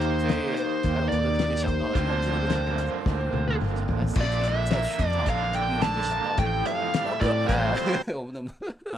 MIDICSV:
0, 0, Header, 1, 6, 480
1, 0, Start_track
1, 0, Tempo, 554017
1, 1691, Time_signature, 4, 2, 24, 8
1, 6958, End_track
2, 0, Start_track
2, 0, Title_t, "Lead electric guitar"
2, 0, Program_c, 0, 29
2, 0, Note_on_c, 0, 72, 89
2, 462, Note_off_c, 0, 72, 0
2, 472, Note_on_c, 0, 72, 89
2, 940, Note_off_c, 0, 72, 0
2, 944, Note_on_c, 0, 74, 87
2, 1403, Note_off_c, 0, 74, 0
2, 1421, Note_on_c, 0, 72, 69
2, 3082, Note_off_c, 0, 72, 0
2, 3645, Note_on_c, 0, 74, 86
2, 3875, Note_off_c, 0, 74, 0
2, 3879, Note_on_c, 0, 76, 85
2, 4408, Note_off_c, 0, 76, 0
2, 4408, Note_on_c, 0, 74, 85
2, 4585, Note_off_c, 0, 74, 0
2, 4589, Note_on_c, 0, 77, 100
2, 4804, Note_off_c, 0, 77, 0
2, 4815, Note_on_c, 0, 79, 93
2, 5042, Note_on_c, 0, 81, 96
2, 5061, Note_off_c, 0, 79, 0
2, 5535, Note_on_c, 0, 79, 106
2, 5541, Note_off_c, 0, 81, 0
2, 5757, Note_off_c, 0, 79, 0
2, 5777, Note_on_c, 0, 77, 88
2, 6132, Note_off_c, 0, 77, 0
2, 6132, Note_on_c, 0, 76, 88
2, 6246, Note_on_c, 0, 74, 88
2, 6268, Note_off_c, 0, 76, 0
2, 6477, Note_off_c, 0, 74, 0
2, 6480, Note_on_c, 0, 72, 79
2, 6958, Note_off_c, 0, 72, 0
2, 6958, End_track
3, 0, Start_track
3, 0, Title_t, "Twelve-string acoustic guitar"
3, 0, Program_c, 1, 25
3, 0, Note_on_c, 1, 51, 73
3, 0, Note_on_c, 1, 58, 72
3, 0, Note_on_c, 1, 63, 79
3, 0, Note_on_c, 1, 67, 85
3, 240, Note_off_c, 1, 51, 0
3, 250, Note_on_c, 1, 51, 65
3, 260, Note_off_c, 1, 58, 0
3, 262, Note_off_c, 1, 63, 0
3, 263, Note_on_c, 1, 58, 62
3, 264, Note_off_c, 1, 67, 0
3, 272, Note_on_c, 1, 63, 62
3, 277, Note_on_c, 1, 67, 67
3, 484, Note_off_c, 1, 67, 0
3, 490, Note_off_c, 1, 51, 0
3, 494, Note_on_c, 1, 67, 55
3, 497, Note_off_c, 1, 58, 0
3, 501, Note_off_c, 1, 63, 0
3, 511, Note_on_c, 1, 63, 45
3, 514, Note_on_c, 1, 58, 45
3, 732, Note_off_c, 1, 67, 0
3, 733, Note_off_c, 1, 58, 0
3, 736, Note_on_c, 1, 51, 55
3, 740, Note_off_c, 1, 63, 0
3, 744, Note_on_c, 1, 58, 58
3, 751, Note_on_c, 1, 63, 56
3, 754, Note_on_c, 1, 67, 65
3, 1210, Note_off_c, 1, 51, 0
3, 1220, Note_on_c, 1, 51, 51
3, 1221, Note_off_c, 1, 63, 0
3, 1222, Note_off_c, 1, 67, 0
3, 1230, Note_off_c, 1, 58, 0
3, 1233, Note_on_c, 1, 58, 56
3, 1237, Note_on_c, 1, 63, 55
3, 1248, Note_on_c, 1, 67, 59
3, 1456, Note_off_c, 1, 51, 0
3, 1459, Note_off_c, 1, 67, 0
3, 1462, Note_off_c, 1, 58, 0
3, 1464, Note_off_c, 1, 63, 0
3, 1470, Note_on_c, 1, 67, 51
3, 1480, Note_on_c, 1, 63, 47
3, 1492, Note_on_c, 1, 58, 43
3, 1690, Note_on_c, 1, 50, 69
3, 1695, Note_off_c, 1, 58, 0
3, 1700, Note_off_c, 1, 67, 0
3, 1704, Note_on_c, 1, 53, 72
3, 1705, Note_off_c, 1, 63, 0
3, 1706, Note_on_c, 1, 58, 75
3, 1709, Note_on_c, 1, 65, 85
3, 1710, Note_on_c, 1, 60, 79
3, 2159, Note_off_c, 1, 53, 0
3, 2168, Note_off_c, 1, 58, 0
3, 2170, Note_on_c, 1, 53, 64
3, 2171, Note_off_c, 1, 50, 0
3, 2178, Note_on_c, 1, 58, 66
3, 2180, Note_off_c, 1, 65, 0
3, 2181, Note_off_c, 1, 60, 0
3, 2189, Note_on_c, 1, 60, 70
3, 2192, Note_on_c, 1, 65, 73
3, 2407, Note_off_c, 1, 65, 0
3, 2410, Note_off_c, 1, 53, 0
3, 2415, Note_off_c, 1, 58, 0
3, 2417, Note_on_c, 1, 65, 57
3, 2420, Note_off_c, 1, 60, 0
3, 2431, Note_on_c, 1, 60, 52
3, 2443, Note_on_c, 1, 58, 45
3, 2654, Note_off_c, 1, 65, 0
3, 2660, Note_on_c, 1, 53, 61
3, 2661, Note_off_c, 1, 58, 0
3, 2661, Note_off_c, 1, 60, 0
3, 2672, Note_on_c, 1, 58, 67
3, 2676, Note_on_c, 1, 60, 64
3, 2685, Note_on_c, 1, 65, 69
3, 3124, Note_off_c, 1, 53, 0
3, 3135, Note_on_c, 1, 53, 63
3, 3137, Note_off_c, 1, 58, 0
3, 3144, Note_off_c, 1, 60, 0
3, 3148, Note_on_c, 1, 58, 62
3, 3149, Note_off_c, 1, 65, 0
3, 3155, Note_on_c, 1, 60, 64
3, 3158, Note_on_c, 1, 65, 60
3, 3354, Note_off_c, 1, 65, 0
3, 3364, Note_on_c, 1, 65, 53
3, 3372, Note_off_c, 1, 60, 0
3, 3373, Note_off_c, 1, 53, 0
3, 3380, Note_off_c, 1, 58, 0
3, 3382, Note_on_c, 1, 60, 57
3, 3396, Note_on_c, 1, 58, 43
3, 3608, Note_off_c, 1, 65, 0
3, 3612, Note_on_c, 1, 46, 74
3, 3616, Note_off_c, 1, 58, 0
3, 3617, Note_off_c, 1, 60, 0
3, 3617, Note_on_c, 1, 53, 75
3, 3624, Note_on_c, 1, 62, 78
3, 3626, Note_on_c, 1, 58, 74
3, 3635, Note_on_c, 1, 70, 74
3, 3830, Note_off_c, 1, 70, 0
3, 3840, Note_on_c, 1, 70, 44
3, 3850, Note_off_c, 1, 62, 0
3, 3852, Note_off_c, 1, 46, 0
3, 3854, Note_off_c, 1, 53, 0
3, 3856, Note_off_c, 1, 58, 0
3, 3861, Note_on_c, 1, 62, 41
3, 3867, Note_on_c, 1, 58, 37
3, 4084, Note_on_c, 1, 53, 63
3, 4086, Note_off_c, 1, 70, 0
3, 4087, Note_off_c, 1, 58, 0
3, 4094, Note_off_c, 1, 62, 0
3, 4097, Note_on_c, 1, 58, 63
3, 4104, Note_on_c, 1, 62, 61
3, 4109, Note_on_c, 1, 70, 67
3, 4314, Note_off_c, 1, 70, 0
3, 4324, Note_on_c, 1, 70, 52
3, 4326, Note_off_c, 1, 62, 0
3, 4328, Note_off_c, 1, 53, 0
3, 4335, Note_off_c, 1, 58, 0
3, 4337, Note_on_c, 1, 62, 42
3, 4347, Note_on_c, 1, 58, 39
3, 4567, Note_off_c, 1, 58, 0
3, 4568, Note_off_c, 1, 70, 0
3, 4569, Note_on_c, 1, 46, 77
3, 4569, Note_on_c, 1, 53, 82
3, 4574, Note_off_c, 1, 62, 0
3, 4578, Note_on_c, 1, 58, 73
3, 4583, Note_on_c, 1, 62, 74
3, 4590, Note_on_c, 1, 70, 82
3, 5029, Note_off_c, 1, 53, 0
3, 5040, Note_on_c, 1, 53, 53
3, 5043, Note_off_c, 1, 58, 0
3, 5049, Note_off_c, 1, 62, 0
3, 5050, Note_off_c, 1, 46, 0
3, 5054, Note_on_c, 1, 58, 56
3, 5057, Note_off_c, 1, 70, 0
3, 5060, Note_on_c, 1, 62, 58
3, 5067, Note_on_c, 1, 70, 65
3, 5519, Note_off_c, 1, 53, 0
3, 5526, Note_on_c, 1, 45, 66
3, 5529, Note_off_c, 1, 58, 0
3, 5529, Note_on_c, 1, 53, 79
3, 5530, Note_on_c, 1, 55, 79
3, 5532, Note_on_c, 1, 60, 82
3, 5535, Note_off_c, 1, 62, 0
3, 5538, Note_off_c, 1, 70, 0
3, 5538, Note_on_c, 1, 65, 83
3, 5542, Note_on_c, 1, 69, 84
3, 6001, Note_off_c, 1, 55, 0
3, 6002, Note_off_c, 1, 60, 0
3, 6004, Note_on_c, 1, 55, 62
3, 6008, Note_off_c, 1, 45, 0
3, 6010, Note_off_c, 1, 53, 0
3, 6012, Note_off_c, 1, 65, 0
3, 6012, Note_on_c, 1, 60, 64
3, 6022, Note_on_c, 1, 65, 64
3, 6027, Note_off_c, 1, 69, 0
3, 6030, Note_on_c, 1, 69, 70
3, 6235, Note_off_c, 1, 69, 0
3, 6244, Note_off_c, 1, 65, 0
3, 6246, Note_on_c, 1, 69, 48
3, 6247, Note_off_c, 1, 55, 0
3, 6252, Note_off_c, 1, 60, 0
3, 6255, Note_on_c, 1, 65, 47
3, 6262, Note_on_c, 1, 60, 47
3, 6273, Note_on_c, 1, 55, 46
3, 6483, Note_off_c, 1, 55, 0
3, 6484, Note_off_c, 1, 65, 0
3, 6485, Note_on_c, 1, 45, 72
3, 6487, Note_off_c, 1, 60, 0
3, 6488, Note_off_c, 1, 69, 0
3, 6489, Note_on_c, 1, 53, 73
3, 6493, Note_on_c, 1, 55, 82
3, 6494, Note_on_c, 1, 65, 86
3, 6498, Note_on_c, 1, 60, 83
3, 6507, Note_on_c, 1, 69, 80
3, 6952, Note_off_c, 1, 55, 0
3, 6954, Note_off_c, 1, 60, 0
3, 6958, Note_off_c, 1, 45, 0
3, 6958, Note_off_c, 1, 53, 0
3, 6958, Note_off_c, 1, 65, 0
3, 6958, Note_off_c, 1, 69, 0
3, 6958, End_track
4, 0, Start_track
4, 0, Title_t, "Overdriven electric guitar"
4, 0, Program_c, 2, 29
4, 0, Note_on_c, 2, 51, 86
4, 0, Note_on_c, 2, 58, 89
4, 0, Note_on_c, 2, 63, 90
4, 0, Note_on_c, 2, 67, 97
4, 1427, Note_off_c, 2, 51, 0
4, 1439, Note_off_c, 2, 63, 0
4, 1443, Note_off_c, 2, 67, 0
4, 1679, Note_on_c, 2, 50, 81
4, 1687, Note_off_c, 2, 58, 0
4, 1691, Note_on_c, 2, 58, 82
4, 1702, Note_on_c, 2, 62, 95
4, 1712, Note_on_c, 2, 65, 89
4, 3591, Note_off_c, 2, 50, 0
4, 3598, Note_off_c, 2, 58, 0
4, 3603, Note_off_c, 2, 62, 0
4, 3605, Note_on_c, 2, 46, 65
4, 3608, Note_off_c, 2, 65, 0
4, 3844, Note_on_c, 2, 50, 64
4, 4092, Note_on_c, 2, 58, 67
4, 4322, Note_on_c, 2, 62, 63
4, 4554, Note_off_c, 2, 50, 0
4, 4565, Note_on_c, 2, 50, 69
4, 4795, Note_off_c, 2, 62, 0
4, 4806, Note_on_c, 2, 62, 64
4, 4809, Note_off_c, 2, 46, 0
4, 5035, Note_off_c, 2, 50, 0
4, 5045, Note_on_c, 2, 50, 73
4, 5271, Note_off_c, 2, 58, 0
4, 5281, Note_on_c, 2, 58, 69
4, 5526, Note_off_c, 2, 58, 0
4, 5528, Note_off_c, 2, 50, 0
4, 5528, Note_off_c, 2, 62, 0
4, 5532, Note_on_c, 2, 45, 68
4, 5772, Note_on_c, 2, 53, 63
4, 6005, Note_on_c, 2, 55, 72
4, 6247, Note_on_c, 2, 60, 66
4, 6484, Note_off_c, 2, 53, 0
4, 6494, Note_on_c, 2, 53, 76
4, 6713, Note_off_c, 2, 60, 0
4, 6724, Note_on_c, 2, 60, 68
4, 6731, Note_off_c, 2, 45, 0
4, 6952, Note_off_c, 2, 53, 0
4, 6958, Note_off_c, 2, 55, 0
4, 6958, Note_off_c, 2, 60, 0
4, 6958, End_track
5, 0, Start_track
5, 0, Title_t, "Fingered electric bass"
5, 0, Program_c, 3, 33
5, 0, Note_on_c, 3, 39, 99
5, 330, Note_off_c, 3, 39, 0
5, 734, Note_on_c, 3, 39, 99
5, 932, Note_off_c, 3, 39, 0
5, 972, Note_on_c, 3, 39, 84
5, 1570, Note_off_c, 3, 39, 0
5, 1691, Note_on_c, 3, 38, 94
5, 2489, Note_off_c, 3, 38, 0
5, 2650, Note_on_c, 3, 38, 94
5, 2850, Note_off_c, 3, 38, 0
5, 2882, Note_on_c, 3, 38, 86
5, 3085, Note_off_c, 3, 38, 0
5, 3117, Note_on_c, 3, 31, 77
5, 3340, Note_off_c, 3, 31, 0
5, 3361, Note_on_c, 3, 33, 85
5, 3582, Note_off_c, 3, 33, 0
5, 3604, Note_on_c, 3, 34, 104
5, 4206, Note_off_c, 3, 34, 0
5, 4325, Note_on_c, 3, 41, 84
5, 4562, Note_off_c, 3, 41, 0
5, 4562, Note_on_c, 3, 34, 88
5, 5363, Note_off_c, 3, 34, 0
5, 5529, Note_on_c, 3, 33, 107
5, 5729, Note_off_c, 3, 33, 0
5, 6249, Note_on_c, 3, 45, 97
5, 6449, Note_off_c, 3, 45, 0
5, 6488, Note_on_c, 3, 33, 86
5, 6688, Note_off_c, 3, 33, 0
5, 6958, End_track
6, 0, Start_track
6, 0, Title_t, "Drums"
6, 11, Note_on_c, 9, 42, 52
6, 98, Note_off_c, 9, 42, 0
6, 251, Note_on_c, 9, 42, 67
6, 258, Note_on_c, 9, 38, 100
6, 338, Note_off_c, 9, 42, 0
6, 345, Note_off_c, 9, 38, 0
6, 493, Note_on_c, 9, 42, 55
6, 579, Note_off_c, 9, 42, 0
6, 721, Note_on_c, 9, 42, 69
6, 730, Note_on_c, 9, 36, 103
6, 808, Note_off_c, 9, 42, 0
6, 817, Note_off_c, 9, 36, 0
6, 970, Note_on_c, 9, 42, 58
6, 1056, Note_off_c, 9, 42, 0
6, 1204, Note_on_c, 9, 42, 74
6, 1211, Note_on_c, 9, 38, 98
6, 1291, Note_off_c, 9, 42, 0
6, 1298, Note_off_c, 9, 38, 0
6, 1341, Note_on_c, 9, 38, 29
6, 1428, Note_off_c, 9, 38, 0
6, 1452, Note_on_c, 9, 36, 78
6, 1453, Note_on_c, 9, 42, 59
6, 1539, Note_off_c, 9, 36, 0
6, 1540, Note_off_c, 9, 42, 0
6, 1691, Note_on_c, 9, 36, 98
6, 1691, Note_on_c, 9, 42, 80
6, 1777, Note_off_c, 9, 36, 0
6, 1777, Note_off_c, 9, 42, 0
6, 1926, Note_on_c, 9, 42, 58
6, 2012, Note_off_c, 9, 42, 0
6, 2163, Note_on_c, 9, 42, 76
6, 2170, Note_on_c, 9, 38, 93
6, 2250, Note_off_c, 9, 42, 0
6, 2257, Note_off_c, 9, 38, 0
6, 2298, Note_on_c, 9, 38, 28
6, 2385, Note_off_c, 9, 38, 0
6, 2410, Note_on_c, 9, 42, 65
6, 2496, Note_off_c, 9, 42, 0
6, 2651, Note_on_c, 9, 36, 106
6, 2654, Note_on_c, 9, 38, 49
6, 2738, Note_off_c, 9, 36, 0
6, 2741, Note_off_c, 9, 38, 0
6, 2893, Note_on_c, 9, 48, 66
6, 2980, Note_off_c, 9, 48, 0
6, 3012, Note_on_c, 9, 48, 58
6, 3099, Note_off_c, 9, 48, 0
6, 3133, Note_on_c, 9, 47, 74
6, 3219, Note_off_c, 9, 47, 0
6, 3368, Note_on_c, 9, 43, 83
6, 3455, Note_off_c, 9, 43, 0
6, 3483, Note_on_c, 9, 43, 77
6, 3570, Note_off_c, 9, 43, 0
6, 3600, Note_on_c, 9, 49, 96
6, 3605, Note_on_c, 9, 36, 107
6, 3687, Note_off_c, 9, 49, 0
6, 3692, Note_off_c, 9, 36, 0
6, 3842, Note_on_c, 9, 42, 65
6, 3929, Note_off_c, 9, 42, 0
6, 4078, Note_on_c, 9, 42, 81
6, 4085, Note_on_c, 9, 38, 105
6, 4165, Note_off_c, 9, 42, 0
6, 4172, Note_off_c, 9, 38, 0
6, 4322, Note_on_c, 9, 42, 63
6, 4326, Note_on_c, 9, 36, 78
6, 4408, Note_off_c, 9, 42, 0
6, 4412, Note_off_c, 9, 36, 0
6, 4558, Note_on_c, 9, 42, 85
6, 4565, Note_on_c, 9, 36, 102
6, 4645, Note_off_c, 9, 42, 0
6, 4651, Note_off_c, 9, 36, 0
6, 4794, Note_on_c, 9, 42, 66
6, 4881, Note_off_c, 9, 42, 0
6, 5039, Note_on_c, 9, 42, 83
6, 5046, Note_on_c, 9, 38, 107
6, 5125, Note_off_c, 9, 42, 0
6, 5132, Note_off_c, 9, 38, 0
6, 5171, Note_on_c, 9, 38, 33
6, 5258, Note_off_c, 9, 38, 0
6, 5281, Note_on_c, 9, 42, 66
6, 5367, Note_off_c, 9, 42, 0
6, 5523, Note_on_c, 9, 42, 84
6, 5528, Note_on_c, 9, 36, 102
6, 5610, Note_off_c, 9, 42, 0
6, 5614, Note_off_c, 9, 36, 0
6, 5765, Note_on_c, 9, 42, 70
6, 5852, Note_off_c, 9, 42, 0
6, 6010, Note_on_c, 9, 42, 91
6, 6017, Note_on_c, 9, 38, 102
6, 6097, Note_off_c, 9, 42, 0
6, 6104, Note_off_c, 9, 38, 0
6, 6250, Note_on_c, 9, 42, 71
6, 6251, Note_on_c, 9, 36, 78
6, 6337, Note_off_c, 9, 42, 0
6, 6338, Note_off_c, 9, 36, 0
6, 6488, Note_on_c, 9, 42, 91
6, 6491, Note_on_c, 9, 36, 107
6, 6575, Note_off_c, 9, 42, 0
6, 6578, Note_off_c, 9, 36, 0
6, 6733, Note_on_c, 9, 42, 64
6, 6820, Note_off_c, 9, 42, 0
6, 6958, End_track
0, 0, End_of_file